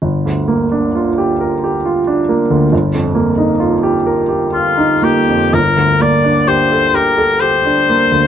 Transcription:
<<
  \new Staff \with { instrumentName = "Oboe" } { \time 3/4 \key g \minor \tempo 4 = 65 r2. | r2 f'8 g'8 | bes'8 d''8 c''8 bes'8 c''4 | }
  \new Staff \with { instrumentName = "Grand piano" } { \time 3/4 \key g \minor g,,16 d,16 bes16 d'16 f'16 g'16 bes'16 g'16 f'16 d'16 bes16 d,16 | g,,16 f,16 bes16 ees'16 f'16 g'16 bes'16 g'16 f'16 ees'16 bes16 f,16 | g,,16 d,16 bes16 d'16 g'16 a'16 g'16 a'16 g'16 d'16 bes16 d,16 | }
>>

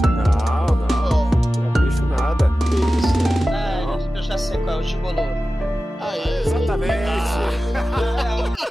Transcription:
<<
  \new Staff \with { instrumentName = "Grand piano" } { \time 4/4 \key d \minor \tempo 4 = 140 e'''4 d'''4 d'''8 bes''4. | f'''4 d'''4 d'''8 bes''8 a''8 g''8 | e''4 d''4 d''8 a'4. | e''4 d''4 d''8 bes'8 a'8 g'8 |
e''4 d''4 d''8 bes'4. | }
  \new Staff \with { instrumentName = "Synth keys" } { \time 4/4 \key d \minor <bes bes' d'' f''>1~ | <bes bes' d'' f''>2. <bes bes' d'' f''>4 | <d d' e' f'>1~ | <d d' e' f'>2. <d d' e' f'>4 |
<bes f' bes' d''>1 | }
  \new Staff \with { instrumentName = "String section" } { \time 4/4 \key d \minor <bes d'>1~ | <bes d'>1 | <d f a e''>1~ | <d f a e''>1 |
<bes d' f'>1 | }
  \new Staff \with { instrumentName = "Analog polysynth" } { \clef bass \time 4/4 \key d \minor <bes,, f, d>8. r2. r16 | <bes,, f, d>8. r2. r16 | r1 | r1 |
r1 | }
  \new Staff \with { instrumentName = "808-style bass" } { \clef bass \time 4/4 \key d \minor bes,,8 d,4 bes,,4 bes,,8 bes,4 | bes,,4. d,4. f,4 | d,,2~ d,,8 d,,4.~ | d,,4. r4 d,,8 d,8 d,,8 |
bes,,2~ bes,,8 bes,,4. | }
  \new DrumStaff \with { instrumentName = "Drums" } \drummode { \time 4/4 \tuplet 3/2 { <hh bd>16 r16 r16 <hh bd>16 hh16 hh16 } <hh ss>8 <hh bd>8 <hh sn>8 <hh bd>8 <hh bd>16 hh16 hh8 | <hh bd>8 hh8 <hh ss>8 <hh bd>8 <hh sn>32 <hh sn>32 <hh sn>32 <hh sn>32 sn32 sn32 sn32 sn32 <hh bd sn>32 <hh sn>32 <hh sn>32 <hh sn>32 <hh sn>32 sn32 sn32 sn32 | r4 r4 r4 r4 | r4 r4 r4 r4 |
r4 r4 r4 r4 | }
>>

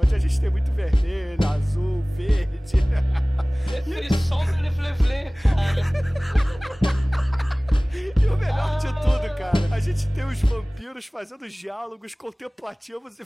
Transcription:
<<
  \new Staff \with { instrumentName = "Fingered electric bass" } { \clef bass \time 6/8 \key c \major \tempo 4. = 44 c,4. g,,4. | c,4. e,,4. | f,,4. c,4. | g,,4. g,,4. | }
  \new DrumStaff \with { instrumentName = "Drums" } \drummode { \time 6/8 <bd cymr>8 cymr8 <bd cymr>8 <cymr sn>8 cymr8 <bd cymr>8 | <bd cymr>8 cymr8 <cymr sn>8 <cymr sn>8 cymr8 <bd cymr>8 | <bd cymr>8 cymr8 <bd cymr>8 <cymr sn>8 cymr8 <bd cymr>8 | <bd cymr>8 cymr8 <bd cymr>8 <cymr sn>8 cymr8 <bd cymr>8 | }
>>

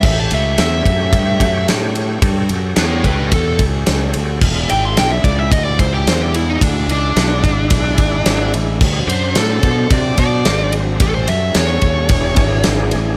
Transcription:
<<
  \new Staff \with { instrumentName = "Lead electric guitar" } { \time 4/4 \key e \dorian \tempo 4 = 109 e''16 a''16 e''8 e''2 r4 | r4 <e' cis''>8 <g' b'>8 a'8 r4. | r8 g''16 c'''16 g''16 e''16 d''16 e''16 dis''16 d''16 c''16 g'16 c''16 g'16 e'16 dis'16 | d'8 d'2. r8 |
r8 c''8 a'4 d''8 d''4 r8 | a'16 c''16 e''8 cis''2 r4 | }
  \new Staff \with { instrumentName = "Tonewheel organ" } { \time 4/4 \key e \dorian <a g' cis''>1 | <g' a' cis''>1 | \tuplet 3/2 { <a f' dis''>8 <gis e' d''>4~ } <gis e' d''>2. | <gis d' e'>1 |
\tuplet 3/2 { <g dis' cis''>8 <fis d' c''>4~ } <fis d' c''>2. | <g cis' a'>2 <e d' gis'>2 | }
  \new Staff \with { instrumentName = "Fingered electric bass" } { \clef bass \time 4/4 \key e \dorian a,,8 cis,8 e,8 fis,8 g,8 fis,8 a,4 | g,8 fis,8 e,8 cis,8 e,8 cis,8 cis,8 d,8 | e,,8 gis,,8 b,,8 cis,8 d,8 cis,8 e,4 | d,8 cis,8 b,,8 gis,,8 b,,8 gis,,8 gis,,8 a,,8 |
d,8 fis,8 a,8 b,8 c8 b,8 gis,,4 | a,,8 fis,8 e,8 dis,8 e,,8 gis,,8 gis,,8 a,,8 | }
  \new DrumStaff \with { instrumentName = "Drums" } \drummode { \time 4/4 <cymc bd>8 cymr8 <cymr sn>8 <bd cymr>8 <bd cymr>8 <bd cymr>8 <cymr sn>8 cymr8 | <bd cymr>8 cymr8 <cymr sn>8 <bd cymr>8 <bd cymr>8 <bd cymr>8 <cymr sn>8 cymr8 | <cymc bd>8 cymr8 <cymr sn>8 <bd cymr>8 <bd cymr>8 <bd cymr>8 <cymr sn>8 cymr8 | <bd cymr>8 cymr8 <cymr sn>8 <bd cymr>8 <bd cymr>8 <bd cymr>8 <cymr sn>8 cymr8 |
<cymc bd>8 cymr8 <cymr sn>8 <bd cymr>8 <bd cymr>8 <bd cymr>8 <cymr sn>8 cymr8 | <bd cymr>8 cymr8 <cymr sn>8 <bd cymr>8 <bd cymr>8 <bd cymr>8 <cymr sn>8 cymr8 | }
>>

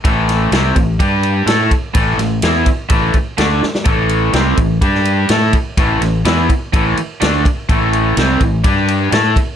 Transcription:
<<
  \new Staff \with { instrumentName = "Overdriven electric guitar" } { \clef bass \time 4/4 \key g \lydian \tempo 4 = 126 <a, e a>4 <c g c'>8 <a, e>8 <g d' g'>4 <a e' a'>8 r8 | <a, e a>8 <a, e>8 <e b e'>8 r8 <a, e a>8 r8 <d a d'>8 r8 | <a, e a>4 <c g c'>8 <a, e>8 <g d' g'>4 <a e' a'>8 r8 | <a, e a>8 <a, e>8 <e b e'>8 r8 <a, e a>8 r8 <d a d'>8 r8 |
<a, e a>4 <c g c'>8 <a, e>8 <g d' g'>4 <a e' a'>8 r8 | }
  \new Staff \with { instrumentName = "Fingered electric bass" } { \clef bass \time 4/4 \key g \lydian a,,4 c,8 a,,8 g,4 a,8 r8 | a,,8 a,,8 e,8 r8 a,,8 r8 d,8 r8 | a,,4 c,8 r8 g,4 a,8 r8 | a,,8 a,,8 e,8 r8 a,,8 r8 d,8 r8 |
a,,4 c,8 a,,8 g,4 a,8 r8 | }
  \new DrumStaff \with { instrumentName = "Drums" } \drummode { \time 4/4 <bd cymr>8 <cymr sn>8 <cymr sn>8 <bd cymr>8 <bd cymr>8 cymr8 <cymr sn>8 <bd cymr>8 | <bd cymr>8 <cymr sn>8 <cymr sn>8 <bd cymr>8 <bd cymr>8 <bd cymr>8 <cymr sn>8 sn16 sn16 | <bd cymr>8 cymr8 <cymr sn>8 <bd cymr>8 <bd cymr>16 sn16 cymr8 <cymr sn>8 <bd cymr>8 | <bd cymr>8 <cymr sn>8 <cymr sn>8 <bd cymr>8 <bd cymr>8 cymr8 <cymr sn>8 <bd cymr>8 |
<bd cymr>8 cymr8 <cymr sn>8 <bd cymr>8 <bd cymr>8 cymr8 <cymr sn>8 <bd cymr>8 | }
>>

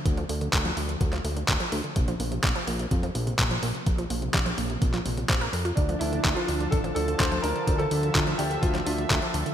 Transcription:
<<
  \new Staff \with { instrumentName = "Grand piano" } { \time 4/4 \key d \minor \tempo 4 = 126 r1 | r1 | r1 | d'8 e'8. f'8. a'8 a'8 c''8 bes'8~ |
bes'16 a'8. f'8 g'8 f'8 f'4 r8 | }
  \new Staff \with { instrumentName = "Analog synth pad" } { \time 4/4 \key d \minor << { r1 | r1 | r1 | <d f a''>1~ |
<d f a''>1 | } \\ { r1 | r1 | r1 | d'1 |
e''1 | } >> }
  \new Staff \with { instrumentName = "Synth arpeggio sound" } { \clef bass \time 4/4 \key d \minor d16 f16 a16 d16 d16 f16 a16 d16 d16 f16 a16 d16 d16 f16 a16 d16 | c16 f16 bes16 c16 c16 f16 bes16 c16 c16 f16 bes16 c16 c16 f16 bes16 c16 | c16 f16 bes16 c16 c16 f16 bes16 c16 c16 f16 c16 c16 c''16 bes'16 bes'16 f'16 | d16 f16 d'16 d16 d16 f16 d'16 d16 d16 f16 d'16 d16 d16 f16 d'16 d16 |
d16 f16 d'16 d16 d16 f16 d'16 d16 d16 f16 d'16 d16 d16 f16 d'16 d16 | }
  \new Staff \with { instrumentName = "Analog synth bass" } { \clef bass \time 4/4 \key d \minor d,8 d,8 d,8 d,8 d,8 d,8 d,8 d,8 | bes,,8 bes,,8 bes,,8 bes,,8 f,8 bes,,8 bes,,8 bes,,8 | bes,,8 bes,,8 bes,,8 bes,,8 bes,,8 bes,,8 bes,,8 f,8 | d,8 d,8 d,8 d,8 a,,8 d,8 d,8 d,8 |
d,8 d,8 d,8 d,8 d,8 d,8 d,8 d,8 | }
  \new DrumStaff \with { instrumentName = "Drums" } \drummode { \time 4/4 <hh bd>16 hh16 hho16 hh16 <hc hh bd>16 hh16 hho16 hh16 <hh bd>16 <hc hh>16 hho16 hh16 <hc hh bd>16 hh16 hho16 hh16 | <hh bd>16 hh16 hho16 hh16 <hc hh bd>16 hh16 hho16 hh16 <hh bd>16 hh16 hho16 hh16 <hc hh bd>16 hh16 hho16 hh16 | <hh bd>16 hh16 hho16 hh16 <hc hh bd>16 hh16 hho16 hh16 <hh bd>16 <hc hh>16 hho16 hh16 <hc hh bd>16 hh16 hho16 hh16 | <hh bd>16 hh16 hho16 hh16 <hc hh bd>16 hh16 hho16 hh16 <hh bd>16 hh16 hho16 hh16 <hc hh bd>16 hh16 hho16 hh16 |
<hh bd>16 hh16 hho16 hh16 <hc hh bd>16 hh16 hho16 hh16 <hh bd>16 <hc hh>16 hho16 hh16 <hc hh bd>16 hh16 hho16 hh16 | }
>>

